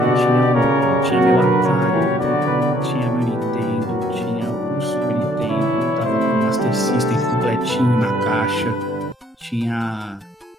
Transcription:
0.00 euphonium B2, tuba D3, flugelhorn F#4, cornet D5
0.28 tuba D3, flugelhorn G4
0.54 tuba A#2, euphonium C#3, flugelhorn A#4, cornet C#5
0.82 tuba F#2, flugelhorn A#4
1.09 tuba A#2, euphonium F#3, flugelhorn F#4, cornet A#4
1.37 tuba D3, flugelhorn B4
1.64 tuba C#3, flugelhorn A#4, cornet C#5
1.93 tuba A#2, euphonium E3, flugelhorn G4
2.19 tuba B2, euphonium D3, flugelhorn F#4, cornet D5
2.47 tuba B2, flugelhorn B4
2.74 tuba C#3, euphonium E3, flugelhorn A4, cornet C#5
3.04 tuba B2
3.29 tuba A2, flugelhorn G4, cornet B4
3.59 tuba G2
3.85 tuba F#2, euphonium F#3, flugelhorn F#4, cornet A#4
4.14 tuba A#2
4.39 tuba B2, euphonium F#3, flugelhorn D4, cornet D5
4.69 tuba C#3
4.96 tuba B2
5.24 tuba D3
5.49 tuba C#3, euphonium E3, flugelhorn E4, cornet C#5
5.77 tuba B2
6.04 tuba C3, euphonium A3, flugelhorn E4, cornet C5
6.32 tuba C3
6.58 tuba D3, euphonium G3, flugelhorn G4, cornet A4
6.87 euphonium B3
7.14 tuba D3, euphonium F#3, flugelhorn A4
7.42 tuba C3
7.68 tuba G2, euphonium B3, cornet B4, flugelhorn B4
7.98 euphonium G3
8.26 euphonium D3
8.54 euphonium E3
8.82 euphonium D3

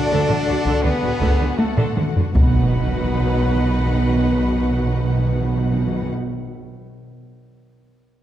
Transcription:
Already playing: trombone section F#3 A3, string section A3 F#4 F#5, french horn section D4, trumpet D4, violin section A4 F#5, flute D5
0.11 double bass section D2, cello section D3, viola section A4
0.29 cello section D3, viola section D4, taiko low-mid
0.47 double bass section D2, cello section D3, viola section F#4
0.65 cello section D3, viola section A4, taiko
0.82 double bass section D2, cello section D3, trumpet B3, french horn section B3, viola section D4, violin section G#4, flute B4
1.02 cello section D3, viola section F#4, taiko low-mid
1.21 double bass section D2, cello section D3, viola section A4, taiko
1.40 cello section D3, viola section D4
1.56 trumpet A3, french horn section A3, violin section F#4, flute A4, taiko high
1.77 cello section D3, viola section A4, taiko low-mid
1.96 double bass section D2, cello section D3, viola section D4, taiko mid
2.16 cello section D3, viola section F#4, taiko low
2.34 double bass section B1, timpani B2, cello section B2, trombone section D#3 F#3, french horn section B3, string section D#4 F#4 B4 F#5, trumpet B4, viola section B4, violin section D#5 F#5, flute B5, taiko, impact
2.41 timpani B2
2.49 timpani B2
2.56 timpani B2
2.64 timpani B2
2.72 timpani B2
2.80 timpani B2
2.88 timpani B2
2.95 timpani B2
3.03 timpani B2
3.11 timpani B2
3.18 timpani B2
3.25 timpani B2
3.33 timpani B2
3.41 timpani B2
3.48 timpani B2
3.56 timpani B2
3.64 timpani B2
3.71 timpani B2
3.79 timpani B2
3.86 timpani B2
3.94 timpani B2
4.01 timpani B2
4.09 timpani B2
4.16 timpani B2
4.24 timpani B2
4.32 timpani B2
4.40 timpani B2
4.48 timpani B2
4.55 timpani B2
4.63 timpani B2
4.71 timpani B2
4.79 timpani B2
4.86 timpani B2
4.94 timpani B2
5.02 timpani B2
5.10 timpani B2
5.17 timpani B2
5.25 timpani B2
5.33 timpani B2
5.41 timpani B2
5.48 timpani B2
5.56 timpani B2
5.64 timpani B2
5.71 timpani B2
5.79 timpani B2
5.87 timpani B2
5.94 timpani B2
6.02 timpani B2

